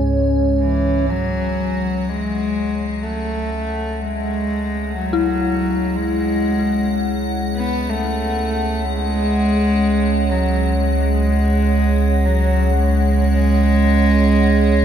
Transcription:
Already playing: synth drone C#2 G#2, analog synth pad G#3 C#4 C#5, synth bell G#4, ambient pad G#5
0.61 cello E3
1.08 synth drone C#2, cello F#3, analog synth pad G#4, ambient pad F#5
1.62 analog synth pad C#4
2.08 cello G#3
3.03 cello A3
3.24 analog synth pad C#5
4.01 cello G#3
4.97 cello F#3
5.13 synth bell E4
5.96 cello G#3
7.56 cello B3
7.89 cello A3
8.85 cello G#3
10.32 cello F#3
10.80 cello G#3
12.26 cello F#3
12.73 cello G#3

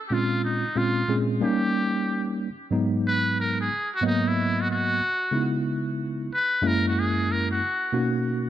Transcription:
0.08 tine electric piano A#2 G#3 C4 C#4, muted trumpet G4
0.12 tine electric piano F4, muted trumpet F4
0.45 muted trumpet D#4
0.75 tine electric piano A#2 G#3 C4 C#4 F4, muted trumpet F4
1.08 tine electric piano A#2 G#3 C4 C#4 G#4
1.41 tine electric piano G3 A#3 C#4 D#4, muted trumpet G4
2.71 tine electric piano G#2 F#3 G#3 B3 D#4
3.07 muted trumpet B4
3.40 muted trumpet A#4
3.61 muted trumpet G#4
3.95 muted trumpet F#4
4.01 tine electric piano G#2 F#3 A#3 B3 D#5
4.06 muted trumpet D#4
4.28 muted trumpet E4
4.61 muted trumpet F#4
4.71 muted trumpet F#4
5.31 tine electric piano C#3 G#3 B3 D#4 E4
6.34 muted trumpet B4
6.62 tine electric piano F#2 G#3 A#3 C#4 E4
6.67 muted trumpet A#4
6.88 muted trumpet F#4
7.00 muted trumpet G#4
7.32 muted trumpet A#4
7.51 muted trumpet F#4
7.92 tine electric piano B2 A#3 C#4 D#4 F#4

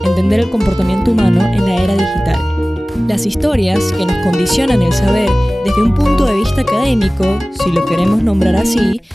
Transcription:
0.03 upright bass F2, nylon-string guitar F3, mandolin C5
0.24 nylon-string guitar C4 F4 A4
0.42 nylon-string guitar C4 F4 A4, mandolin B4
0.60 upright bass C2, nylon-string guitar C3, mandolin A4
0.83 nylon-string guitar C4 F4 A4
1.00 upright bass F2, nylon-string guitar C4 F4 A4
1.18 upright bass A#1, nylon-string guitar A#3, mandolin F4
1.40 nylon-string guitar F4 A#4 D5, mandolin G#4
1.58 nylon-string guitar F4 A#4 D5, mandolin A#4
1.77 upright bass F2, nylon-string guitar F3, mandolin F#4
1.99 nylon-string guitar F4 A#4 D5, mandolin G#4
2.17 upright bass A#1, nylon-string guitar F4 A#4 D5
2.34 upright bass D#2, nylon-string guitar D#3, mandolin A#4
2.57 nylon-string guitar D#4 F#4 A#4
2.76 nylon-string guitar D#4 F#4 A#4
2.94 upright bass A#1, nylon-string guitar A#3
3.16 nylon-string guitar D#4 F#4 A#4
3.34 upright bass F2, nylon-string guitar D#4 F#4 A#4
3.52 upright bass F#2, nylon-string guitar F#3
3.73 nylon-string guitar D#4 F#4 A#4, mandolin F#4
3.92 nylon-string guitar D#4 F#4 A#4, mandolin A#4
4.09 upright bass F#2, nylon-string guitar C#3, mandolin G#4
4.32 nylon-string guitar D#4 F#4 A#4, mandolin F#4
4.49 upright bass C2, nylon-string guitar D#4 F#4 A#4, mandolin A#4
4.68 upright bass B1, nylon-string guitar B3, mandolin B4
4.90 nylon-string guitar F#4 B4 D5, mandolin G#4
5.08 nylon-string guitar F#4 B4 D5, mandolin A#4
5.27 upright bass B1, nylon-string guitar F#3, mandolin B4
5.48 nylon-string guitar F#4 B4 D5
5.66 upright bass B1, nylon-string guitar F#4 B4 D5, mandolin D5
5.85 upright bass F#1, nylon-string guitar F#3
6.05 nylon-string guitar F#4 G#4 C#5, mandolin C#5
6.25 nylon-string guitar F#4 G#4 C#5, mandolin C#5
6.43 upright bass F#1, nylon-string guitar C#3, mandolin D#5
6.63 nylon-string guitar F#4 G#4 C#5
6.67 mandolin C#5
6.82 upright bass B1, nylon-string guitar F#4 G#4 C#5, mandolin A#4
7.00 upright bass C#2, nylon-string guitar C#3, mandolin G#4
7.21 nylon-string guitar C#4 F#4 G#4, mandolin F#4
7.40 nylon-string guitar C#4 F#4 G#4, mandolin G#4
7.59 upright bass C#2, nylon-string guitar C#3, mandolin C#5
7.76 mandolin C#5
7.81 nylon-string guitar C#4 D#4 F4
7.87 mandolin C#5
7.93 mandolin C#5
7.98 upright bass A#1, nylon-string guitar C#4 D#4 F4, mandolin C#5
8.05 mandolin C#5
8.19 upright bass D#2, nylon-string guitar D#3
8.39 nylon-string guitar A#3 D#4 F4, mandolin G#4
8.57 nylon-string guitar A#3 D#4 F4, mandolin A#4
8.77 upright bass D#2, nylon-string guitar A#3, mandolin G#4

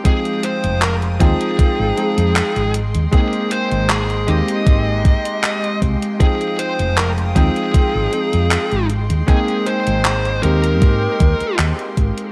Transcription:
Already playing: string section G#3 G5
0.04 electric grand piano F3 G#3 C4 D#4 G5, lead electric guitar G#4, string section F5 D#6, kick, closed hi-hat
0.25 closed hi-hat
0.43 lead electric guitar C5, closed hi-hat
0.64 fretless electric bass F1, closed hi-hat
0.82 lead electric guitar A#4, clap, closed hi-hat
1.02 closed hi-hat
1.19 fretless electric bass D#2, electric grand piano F3 G#3 C4 D#4 G5, lead electric guitar G#4, kick, closed hi-hat
1.41 closed hi-hat
1.59 muted fretless electric bass stroke, kick, closed hi-hat
1.79 fretless electric bass G#1
1.97 electric grand piano F3 G#3 C4 D#4 G5, closed hi-hat
2.17 fretless electric bass F2, closed hi-hat
2.36 clap, closed hi-hat
2.56 fretless electric bass G#1, closed hi-hat
2.74 string section G#3 D#5 G5 C6, closed hi-hat
2.95 fretless electric bass D#2, closed hi-hat
3.11 electric grand piano G#3 A#3 C4 D#4 G5, lead electric guitar G#4, kick, closed hi-hat
3.33 closed hi-hat
3.51 lead electric guitar C5, closed hi-hat
3.71 fretless electric bass G#1, closed hi-hat
3.90 lead electric guitar G#4, clap, closed hi-hat
4.10 closed hi-hat
4.27 fretless electric bass D#2, electric grand piano G#3 A#3 C4 D#4 G4, lead electric guitar D#5, closed hi-hat
4.48 closed hi-hat
4.67 fretless electric bass G#1, kick, closed hi-hat
5.05 kick, closed hi-hat
5.25 closed hi-hat
5.44 clap, closed hi-hat
5.64 closed hi-hat
5.82 fretless electric bass C2, kick, closed hi-hat
6.02 closed hi-hat
6.19 electric grand piano F3 G#3 C4 D#4 G5, lead electric guitar G#4, string section F5 D#6, kick, closed hi-hat
6.41 closed hi-hat
6.59 lead electric guitar C5, closed hi-hat
6.79 fretless electric bass F1, closed hi-hat
6.97 lead electric guitar A#4, clap, closed hi-hat
7.18 closed hi-hat
7.35 fretless electric bass D#2, electric grand piano F3 G#3 C4 D#4 G5, lead electric guitar G#4, kick, closed hi-hat
7.56 closed hi-hat
7.74 muted fretless electric bass stroke, kick, closed hi-hat
7.95 fretless electric bass G#1
8.12 electric grand piano F3 G#3 C4 D#4 G5, closed hi-hat
8.33 fretless electric bass F2, closed hi-hat
8.51 clap, closed hi-hat
8.71 fretless electric bass G#1, closed hi-hat
8.90 string section G#3 D#5 C6, closed hi-hat
9.10 fretless electric bass D#2, closed hi-hat
9.27 electric grand piano G#3 A#3 C4 D#4 G5, lead electric guitar G#4, kick, closed hi-hat
9.48 closed hi-hat
9.66 lead electric guitar C5, closed hi-hat
9.87 fretless electric bass G#1, closed hi-hat
10.05 clap, closed hi-hat
10.25 closed hi-hat
10.42 fretless electric bass D#2, electric grand piano G#3 A#3 C4 D#4 G4, lead electric guitar A#4, closed hi-hat
10.64 closed hi-hat
10.82 fretless electric bass G#2, kick, closed hi-hat
11.20 fretless electric bass D#2, kick, closed hi-hat
11.40 muted fretless electric bass stroke, closed hi-hat
11.59 fretless electric bass D#2, clap, closed hi-hat
11.79 closed hi-hat
11.97 fretless electric bass G#1, kick, closed hi-hat
12.18 closed hi-hat

